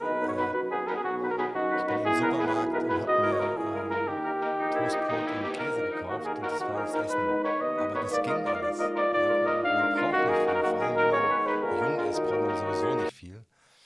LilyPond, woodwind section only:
\new Staff \with { instrumentName = "Woodwind section" } { \time 6/8 \key dis \phrygian \tempo 4. = 119 r8 <dis' b'>8 <dis' b'>8 r8 <dis' b'>8 <dis' b'>8 | r8 <dis' b'>8 <dis' b'>8 r8 <dis' b'>8 <dis' b'>8 | r8 <e' b'>8 <e' b'>8 r8 <e' b'>8 <e' b'>8 | r8 <e' ais'>8 <e' ais'>8 r8 <e' ais'>8 <e' ais'>8 |
r8 <dis' ais'>8 <dis' ais'>8 dis'8 e'8 dis'16 g'16 | dis'8 e'8 g'8 ais'4 dis'8 | \key ees \minor r8 <ees' bes'>8 <ees' bes'>8 r8 <ees' bes'>8 <ees' bes'>8 | r8 <ees' ces''>8 <ees' ces''>8 r8 <ees' ces''>8 <ees' ces''>8 |
r8 <f' bes'>8 <f' bes'>8 r8 <f' bes'>8 <f' bes'>8 | r8 <f' bes'>8 <f' bes'>8 r8 <f' bes'>8 <f' bes'>8 | r8 <ees' bes'>8 <ees' bes'>8 r8 <ees' bes'>8 <ees' bes'>8 | r8 <ees' ces''>8 <ees' ces''>8 r8 <aes' bes'>8 <aes' bes'>8 |
r8 <ges' bes'>8 <ges' bes'>8 ges'8 aes'8 ges'16 r16 | }